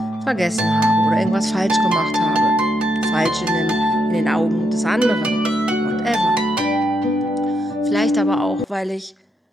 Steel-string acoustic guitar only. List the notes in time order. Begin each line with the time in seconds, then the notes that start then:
Already playing: A2 C#4
0.35 A3
0.58 A2
1.03 C#4
1.24 D2 A3
1.69 F#3
1.91 D2
2.36 A3
2.57 D2
3.03 F#4
3.24 D2 F#3
3.71 A3
3.92 D2 A3
4.36 F#3
4.58 D2
5.04 A3
5.27 D2
5.70 F#4
5.91 D2 F#3
6.36 A3
6.57 G2 D4
7.03 B3
7.24 G2
7.70 D4
7.92 G2
8.37 G4
8.58 G2 B3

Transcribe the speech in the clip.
vergessen habe oder irgendwas falsch gemacht habe. Falsch in, dem, in den Augen des anderen, whatever. Vielleicht aber auch, weil ich